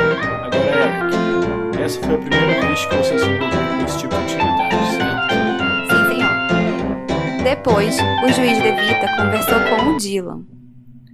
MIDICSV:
0, 0, Header, 1, 5, 480
1, 0, Start_track
1, 0, Key_signature, 0, "major"
1, 0, Tempo, 299103
1, 1318, Time_signature, 4, 2, 24, 8
1, 16016, End_track
2, 0, Start_track
2, 0, Title_t, "Clean electric guitar"
2, 0, Program_c, 0, 27
2, 0, Note_on_c, 0, 70, 89
2, 174, Note_off_c, 0, 70, 0
2, 174, Note_on_c, 0, 72, 81
2, 337, Note_off_c, 0, 72, 0
2, 337, Note_on_c, 0, 75, 89
2, 813, Note_off_c, 0, 75, 0
2, 839, Note_on_c, 0, 72, 79
2, 1126, Note_off_c, 0, 72, 0
2, 1163, Note_on_c, 0, 70, 96
2, 1295, Note_on_c, 0, 67, 96
2, 1326, Note_off_c, 0, 70, 0
2, 1620, Note_off_c, 0, 67, 0
2, 1620, Note_on_c, 0, 65, 104
2, 3013, Note_off_c, 0, 65, 0
2, 3716, Note_on_c, 0, 70, 95
2, 3987, Note_off_c, 0, 70, 0
2, 3994, Note_on_c, 0, 72, 82
2, 4194, Note_off_c, 0, 72, 0
2, 4194, Note_on_c, 0, 75, 90
2, 4660, Note_off_c, 0, 75, 0
2, 4664, Note_on_c, 0, 72, 83
2, 4982, Note_off_c, 0, 72, 0
2, 4982, Note_on_c, 0, 70, 81
2, 5155, Note_off_c, 0, 70, 0
2, 5174, Note_on_c, 0, 67, 105
2, 5452, Note_off_c, 0, 67, 0
2, 5475, Note_on_c, 0, 64, 101
2, 6859, Note_off_c, 0, 64, 0
2, 7060, Note_on_c, 0, 81, 118
2, 7371, Note_off_c, 0, 81, 0
2, 7371, Note_on_c, 0, 79, 96
2, 7550, Note_off_c, 0, 79, 0
2, 7550, Note_on_c, 0, 81, 97
2, 7856, Note_off_c, 0, 81, 0
2, 7856, Note_on_c, 0, 79, 88
2, 8024, Note_off_c, 0, 79, 0
2, 8030, Note_on_c, 0, 78, 94
2, 8306, Note_off_c, 0, 78, 0
2, 8306, Note_on_c, 0, 77, 94
2, 8483, Note_off_c, 0, 77, 0
2, 8490, Note_on_c, 0, 79, 85
2, 8804, Note_off_c, 0, 79, 0
2, 8804, Note_on_c, 0, 78, 104
2, 8984, Note_off_c, 0, 78, 0
2, 8984, Note_on_c, 0, 77, 108
2, 9281, Note_off_c, 0, 77, 0
2, 9281, Note_on_c, 0, 76, 94
2, 9454, Note_off_c, 0, 76, 0
2, 9460, Note_on_c, 0, 77, 88
2, 9759, Note_off_c, 0, 77, 0
2, 9759, Note_on_c, 0, 76, 87
2, 9941, Note_off_c, 0, 76, 0
2, 9968, Note_on_c, 0, 77, 105
2, 10891, Note_off_c, 0, 77, 0
2, 12820, Note_on_c, 0, 81, 107
2, 13122, Note_off_c, 0, 81, 0
2, 13122, Note_on_c, 0, 79, 100
2, 13299, Note_off_c, 0, 79, 0
2, 13299, Note_on_c, 0, 81, 92
2, 13593, Note_off_c, 0, 81, 0
2, 13613, Note_on_c, 0, 79, 93
2, 13788, Note_off_c, 0, 79, 0
2, 13811, Note_on_c, 0, 79, 97
2, 14088, Note_on_c, 0, 75, 101
2, 14090, Note_off_c, 0, 79, 0
2, 14259, Note_on_c, 0, 79, 89
2, 14266, Note_off_c, 0, 75, 0
2, 14534, Note_off_c, 0, 79, 0
2, 14553, Note_on_c, 0, 79, 107
2, 14728, Note_off_c, 0, 79, 0
2, 14728, Note_on_c, 0, 77, 103
2, 15007, Note_off_c, 0, 77, 0
2, 15013, Note_on_c, 0, 76, 88
2, 15213, Note_off_c, 0, 76, 0
2, 15213, Note_on_c, 0, 77, 101
2, 15506, Note_off_c, 0, 77, 0
2, 15512, Note_on_c, 0, 76, 90
2, 15699, Note_off_c, 0, 76, 0
2, 15706, Note_on_c, 0, 83, 91
2, 16016, Note_off_c, 0, 83, 0
2, 16016, End_track
3, 0, Start_track
3, 0, Title_t, "Steel-string acoustic guitar"
3, 0, Program_c, 1, 25
3, 0, Note_on_c, 1, 48, 85
3, 0, Note_on_c, 1, 55, 97
3, 0, Note_on_c, 1, 60, 108
3, 163, Note_off_c, 1, 55, 0
3, 166, Note_off_c, 1, 60, 0
3, 169, Note_on_c, 1, 64, 60
3, 193, Note_on_c, 1, 60, 51
3, 320, Note_off_c, 1, 48, 0
3, 347, Note_off_c, 1, 64, 0
3, 360, Note_off_c, 1, 60, 0
3, 364, Note_on_c, 1, 43, 94
3, 834, Note_on_c, 1, 52, 90
3, 844, Note_on_c, 1, 55, 95
3, 852, Note_on_c, 1, 60, 89
3, 861, Note_on_c, 1, 64, 100
3, 1097, Note_off_c, 1, 64, 0
3, 1116, Note_on_c, 1, 64, 54
3, 1121, Note_off_c, 1, 52, 0
3, 1126, Note_off_c, 1, 55, 0
3, 1129, Note_off_c, 1, 60, 0
3, 1148, Note_on_c, 1, 60, 44
3, 1284, Note_off_c, 1, 43, 0
3, 1301, Note_off_c, 1, 64, 0
3, 1311, Note_on_c, 1, 41, 74
3, 1317, Note_off_c, 1, 60, 0
3, 1788, Note_on_c, 1, 53, 97
3, 1803, Note_on_c, 1, 57, 104
3, 1812, Note_on_c, 1, 60, 116
3, 1824, Note_on_c, 1, 65, 117
3, 2077, Note_off_c, 1, 53, 0
3, 2082, Note_off_c, 1, 65, 0
3, 2085, Note_off_c, 1, 57, 0
3, 2089, Note_off_c, 1, 60, 0
3, 2101, Note_on_c, 1, 65, 61
3, 2124, Note_on_c, 1, 60, 49
3, 2237, Note_off_c, 1, 41, 0
3, 2273, Note_off_c, 1, 65, 0
3, 2275, Note_on_c, 1, 45, 83
3, 2284, Note_off_c, 1, 60, 0
3, 2737, Note_off_c, 1, 45, 0
3, 2777, Note_on_c, 1, 47, 88
3, 3228, Note_off_c, 1, 47, 0
3, 3252, Note_on_c, 1, 48, 91
3, 3721, Note_on_c, 1, 52, 105
3, 3731, Note_on_c, 1, 55, 97
3, 3735, Note_on_c, 1, 60, 102
3, 3752, Note_on_c, 1, 64, 111
3, 4003, Note_off_c, 1, 52, 0
3, 4006, Note_off_c, 1, 64, 0
3, 4008, Note_off_c, 1, 55, 0
3, 4010, Note_off_c, 1, 60, 0
3, 4025, Note_on_c, 1, 64, 75
3, 4051, Note_on_c, 1, 60, 45
3, 4167, Note_off_c, 1, 48, 0
3, 4194, Note_off_c, 1, 64, 0
3, 4195, Note_on_c, 1, 43, 97
3, 4207, Note_off_c, 1, 60, 0
3, 4669, Note_on_c, 1, 52, 87
3, 4681, Note_on_c, 1, 55, 98
3, 4684, Note_on_c, 1, 60, 100
3, 4696, Note_on_c, 1, 64, 98
3, 4955, Note_off_c, 1, 64, 0
3, 4957, Note_off_c, 1, 52, 0
3, 4963, Note_off_c, 1, 55, 0
3, 4964, Note_off_c, 1, 60, 0
3, 4974, Note_on_c, 1, 64, 59
3, 5008, Note_on_c, 1, 60, 54
3, 5118, Note_off_c, 1, 43, 0
3, 5149, Note_off_c, 1, 64, 0
3, 5157, Note_on_c, 1, 48, 86
3, 5166, Note_off_c, 1, 60, 0
3, 5636, Note_on_c, 1, 52, 98
3, 5649, Note_on_c, 1, 55, 103
3, 5658, Note_on_c, 1, 60, 102
3, 5665, Note_on_c, 1, 64, 96
3, 5918, Note_off_c, 1, 64, 0
3, 5920, Note_off_c, 1, 52, 0
3, 5926, Note_off_c, 1, 55, 0
3, 5931, Note_off_c, 1, 60, 0
3, 5938, Note_on_c, 1, 64, 66
3, 5966, Note_on_c, 1, 60, 53
3, 6079, Note_off_c, 1, 48, 0
3, 6097, Note_on_c, 1, 43, 81
3, 6110, Note_off_c, 1, 64, 0
3, 6124, Note_off_c, 1, 60, 0
3, 6589, Note_on_c, 1, 52, 80
3, 6598, Note_on_c, 1, 55, 101
3, 6612, Note_on_c, 1, 60, 96
3, 6624, Note_on_c, 1, 64, 99
3, 7028, Note_off_c, 1, 43, 0
3, 7053, Note_off_c, 1, 52, 0
3, 7057, Note_off_c, 1, 55, 0
3, 7064, Note_off_c, 1, 60, 0
3, 7070, Note_off_c, 1, 64, 0
3, 7078, Note_on_c, 1, 41, 80
3, 7555, Note_on_c, 1, 53, 94
3, 7564, Note_on_c, 1, 57, 99
3, 7574, Note_on_c, 1, 60, 104
3, 7581, Note_on_c, 1, 65, 114
3, 7824, Note_off_c, 1, 65, 0
3, 7838, Note_off_c, 1, 53, 0
3, 7843, Note_off_c, 1, 57, 0
3, 7843, Note_on_c, 1, 65, 60
3, 7848, Note_off_c, 1, 60, 0
3, 7877, Note_on_c, 1, 60, 47
3, 7998, Note_off_c, 1, 41, 0
3, 8019, Note_on_c, 1, 48, 90
3, 8022, Note_off_c, 1, 65, 0
3, 8039, Note_off_c, 1, 60, 0
3, 8496, Note_on_c, 1, 53, 100
3, 8511, Note_on_c, 1, 57, 91
3, 8517, Note_on_c, 1, 60, 102
3, 8519, Note_on_c, 1, 65, 100
3, 8759, Note_off_c, 1, 65, 0
3, 8778, Note_on_c, 1, 65, 66
3, 8789, Note_off_c, 1, 53, 0
3, 8796, Note_off_c, 1, 57, 0
3, 8796, Note_off_c, 1, 60, 0
3, 8815, Note_on_c, 1, 60, 49
3, 8949, Note_off_c, 1, 48, 0
3, 8966, Note_on_c, 1, 41, 92
3, 8969, Note_off_c, 1, 65, 0
3, 8988, Note_off_c, 1, 60, 0
3, 9457, Note_on_c, 1, 53, 98
3, 9468, Note_on_c, 1, 57, 95
3, 9484, Note_on_c, 1, 60, 99
3, 9489, Note_on_c, 1, 65, 106
3, 9737, Note_off_c, 1, 65, 0
3, 9749, Note_off_c, 1, 53, 0
3, 9754, Note_off_c, 1, 57, 0
3, 9757, Note_on_c, 1, 65, 56
3, 9762, Note_off_c, 1, 60, 0
3, 9786, Note_on_c, 1, 60, 52
3, 9901, Note_off_c, 1, 41, 0
3, 9937, Note_on_c, 1, 48, 96
3, 9938, Note_off_c, 1, 65, 0
3, 9953, Note_off_c, 1, 60, 0
3, 10411, Note_on_c, 1, 53, 96
3, 10429, Note_on_c, 1, 57, 88
3, 10435, Note_on_c, 1, 60, 100
3, 10443, Note_on_c, 1, 65, 86
3, 10687, Note_off_c, 1, 65, 0
3, 10706, Note_off_c, 1, 53, 0
3, 10706, Note_on_c, 1, 65, 63
3, 10715, Note_off_c, 1, 57, 0
3, 10718, Note_off_c, 1, 60, 0
3, 10735, Note_on_c, 1, 60, 54
3, 10867, Note_off_c, 1, 48, 0
3, 10889, Note_on_c, 1, 48, 79
3, 10893, Note_off_c, 1, 65, 0
3, 10907, Note_off_c, 1, 60, 0
3, 11368, Note_on_c, 1, 52, 96
3, 11376, Note_on_c, 1, 55, 104
3, 11392, Note_on_c, 1, 60, 98
3, 11400, Note_on_c, 1, 64, 103
3, 11646, Note_off_c, 1, 64, 0
3, 11664, Note_off_c, 1, 52, 0
3, 11665, Note_on_c, 1, 64, 66
3, 11668, Note_off_c, 1, 55, 0
3, 11677, Note_off_c, 1, 60, 0
3, 11696, Note_on_c, 1, 60, 50
3, 11823, Note_off_c, 1, 48, 0
3, 11852, Note_off_c, 1, 64, 0
3, 11858, Note_on_c, 1, 43, 97
3, 11868, Note_off_c, 1, 60, 0
3, 12330, Note_on_c, 1, 52, 86
3, 12344, Note_on_c, 1, 55, 99
3, 12356, Note_on_c, 1, 60, 104
3, 12363, Note_on_c, 1, 64, 104
3, 12607, Note_off_c, 1, 64, 0
3, 12625, Note_off_c, 1, 52, 0
3, 12626, Note_on_c, 1, 64, 63
3, 12633, Note_off_c, 1, 55, 0
3, 12639, Note_off_c, 1, 60, 0
3, 12659, Note_on_c, 1, 60, 53
3, 12788, Note_off_c, 1, 43, 0
3, 12805, Note_on_c, 1, 48, 89
3, 12813, Note_off_c, 1, 64, 0
3, 12829, Note_off_c, 1, 60, 0
3, 13277, Note_on_c, 1, 52, 100
3, 13283, Note_on_c, 1, 55, 108
3, 13295, Note_on_c, 1, 60, 101
3, 13310, Note_on_c, 1, 64, 108
3, 13557, Note_off_c, 1, 64, 0
3, 13576, Note_on_c, 1, 64, 55
3, 13580, Note_off_c, 1, 52, 0
3, 13580, Note_off_c, 1, 60, 0
3, 13582, Note_off_c, 1, 55, 0
3, 13599, Note_on_c, 1, 60, 47
3, 13742, Note_off_c, 1, 48, 0
3, 13763, Note_on_c, 1, 47, 93
3, 13768, Note_off_c, 1, 64, 0
3, 13780, Note_off_c, 1, 60, 0
3, 14236, Note_off_c, 1, 47, 0
3, 14242, Note_on_c, 1, 45, 94
3, 14719, Note_off_c, 1, 45, 0
3, 14741, Note_on_c, 1, 43, 80
3, 15199, Note_on_c, 1, 50, 96
3, 15215, Note_on_c, 1, 55, 102
3, 15220, Note_on_c, 1, 59, 111
3, 15239, Note_on_c, 1, 67, 109
3, 15671, Note_off_c, 1, 43, 0
3, 15679, Note_off_c, 1, 50, 0
3, 15686, Note_off_c, 1, 55, 0
3, 15689, Note_off_c, 1, 59, 0
3, 15699, Note_off_c, 1, 67, 0
3, 15703, Note_on_c, 1, 50, 83
3, 16016, Note_off_c, 1, 50, 0
3, 16016, End_track
4, 0, Start_track
4, 0, Title_t, "Upright bass"
4, 0, Program_c, 2, 32
4, 343, Note_on_c, 2, 33, 81
4, 630, Note_off_c, 2, 33, 0
4, 826, Note_on_c, 2, 31, 84
4, 1112, Note_off_c, 2, 31, 0
4, 1296, Note_on_c, 2, 29, 91
4, 1582, Note_off_c, 2, 29, 0
4, 1794, Note_on_c, 2, 36, 93
4, 2071, Note_off_c, 2, 36, 0
4, 2279, Note_on_c, 2, 35, 79
4, 2562, Note_off_c, 2, 35, 0
4, 2754, Note_on_c, 2, 33, 84
4, 3043, Note_off_c, 2, 33, 0
4, 3237, Note_on_c, 2, 36, 96
4, 3524, Note_off_c, 2, 36, 0
4, 3708, Note_on_c, 2, 38, 94
4, 3999, Note_off_c, 2, 38, 0
4, 4198, Note_on_c, 2, 40, 83
4, 4485, Note_off_c, 2, 40, 0
4, 4672, Note_on_c, 2, 41, 95
4, 4961, Note_off_c, 2, 41, 0
4, 5156, Note_on_c, 2, 43, 97
4, 5443, Note_off_c, 2, 43, 0
4, 5637, Note_on_c, 2, 40, 105
4, 5923, Note_off_c, 2, 40, 0
4, 6122, Note_on_c, 2, 38, 84
4, 6406, Note_off_c, 2, 38, 0
4, 6598, Note_on_c, 2, 40, 100
4, 6883, Note_off_c, 2, 40, 0
4, 7083, Note_on_c, 2, 41, 95
4, 7366, Note_off_c, 2, 41, 0
4, 7548, Note_on_c, 2, 36, 93
4, 7838, Note_off_c, 2, 36, 0
4, 8032, Note_on_c, 2, 33, 83
4, 8320, Note_off_c, 2, 33, 0
4, 8503, Note_on_c, 2, 31, 92
4, 8782, Note_off_c, 2, 31, 0
4, 8968, Note_on_c, 2, 29, 94
4, 9264, Note_off_c, 2, 29, 0
4, 9463, Note_on_c, 2, 31, 93
4, 9743, Note_off_c, 2, 31, 0
4, 9948, Note_on_c, 2, 33, 84
4, 10227, Note_off_c, 2, 33, 0
4, 10416, Note_on_c, 2, 35, 94
4, 10711, Note_off_c, 2, 35, 0
4, 10905, Note_on_c, 2, 36, 95
4, 11188, Note_off_c, 2, 36, 0
4, 11375, Note_on_c, 2, 38, 100
4, 11661, Note_off_c, 2, 38, 0
4, 11859, Note_on_c, 2, 40, 79
4, 12153, Note_off_c, 2, 40, 0
4, 12344, Note_on_c, 2, 41, 98
4, 12613, Note_off_c, 2, 41, 0
4, 12811, Note_on_c, 2, 43, 96
4, 13103, Note_off_c, 2, 43, 0
4, 13298, Note_on_c, 2, 45, 90
4, 13583, Note_off_c, 2, 45, 0
4, 13779, Note_on_c, 2, 47, 85
4, 14062, Note_off_c, 2, 47, 0
4, 14268, Note_on_c, 2, 45, 91
4, 14552, Note_off_c, 2, 45, 0
4, 14747, Note_on_c, 2, 43, 88
4, 15026, Note_off_c, 2, 43, 0
4, 15220, Note_on_c, 2, 36, 95
4, 15515, Note_off_c, 2, 36, 0
4, 15698, Note_on_c, 2, 35, 91
4, 15995, Note_off_c, 2, 35, 0
4, 16016, End_track
5, 0, Start_track
5, 0, Title_t, "Muted upright bass strokes"
5, 640, Note_on_c, 9, 29, 68
5, 800, Note_off_c, 9, 29, 0
5, 1122, Note_on_c, 9, 29, 70
5, 1282, Note_off_c, 9, 29, 0
5, 1617, Note_on_c, 9, 29, 44
5, 1777, Note_off_c, 9, 29, 0
5, 2096, Note_on_c, 9, 29, 40
5, 2256, Note_off_c, 9, 29, 0
5, 2572, Note_on_c, 9, 29, 73
5, 2732, Note_off_c, 9, 29, 0
5, 3049, Note_on_c, 9, 29, 68
5, 3210, Note_off_c, 9, 29, 0
5, 3536, Note_on_c, 9, 29, 75
5, 3696, Note_off_c, 9, 29, 0
5, 4007, Note_on_c, 9, 29, 77
5, 4168, Note_off_c, 9, 29, 0
5, 4494, Note_on_c, 9, 29, 72
5, 4654, Note_off_c, 9, 29, 0
5, 4976, Note_on_c, 9, 29, 76
5, 5137, Note_off_c, 9, 29, 0
5, 5456, Note_on_c, 9, 29, 70
5, 5616, Note_off_c, 9, 29, 0
5, 5933, Note_on_c, 9, 29, 68
5, 6094, Note_off_c, 9, 29, 0
5, 6425, Note_on_c, 9, 29, 70
5, 6585, Note_off_c, 9, 29, 0
5, 6900, Note_on_c, 9, 29, 69
5, 7061, Note_off_c, 9, 29, 0
5, 7373, Note_on_c, 9, 29, 67
5, 7534, Note_off_c, 9, 29, 0
5, 7850, Note_on_c, 9, 29, 70
5, 8011, Note_off_c, 9, 29, 0
5, 8327, Note_on_c, 9, 29, 66
5, 8487, Note_off_c, 9, 29, 0
5, 9273, Note_on_c, 9, 29, 74
5, 9434, Note_off_c, 9, 29, 0
5, 10237, Note_on_c, 9, 29, 70
5, 10397, Note_off_c, 9, 29, 0
5, 11197, Note_on_c, 9, 29, 77
5, 11358, Note_off_c, 9, 29, 0
5, 12159, Note_on_c, 9, 29, 70
5, 12320, Note_off_c, 9, 29, 0
5, 13112, Note_on_c, 9, 29, 72
5, 13273, Note_off_c, 9, 29, 0
5, 13593, Note_on_c, 9, 29, 69
5, 13754, Note_off_c, 9, 29, 0
5, 14072, Note_on_c, 9, 29, 64
5, 14232, Note_off_c, 9, 29, 0
5, 14562, Note_on_c, 9, 29, 72
5, 14722, Note_off_c, 9, 29, 0
5, 15035, Note_on_c, 9, 29, 70
5, 15196, Note_off_c, 9, 29, 0
5, 15522, Note_on_c, 9, 29, 67
5, 15682, Note_off_c, 9, 29, 0
5, 16016, End_track
0, 0, End_of_file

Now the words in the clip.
Agora, Eric, essa foi a primeira vez que você se envolveu com esse tipo de atividade, certo? Sim, senhor. Depois, o juiz de Vita conversou com o Dylan.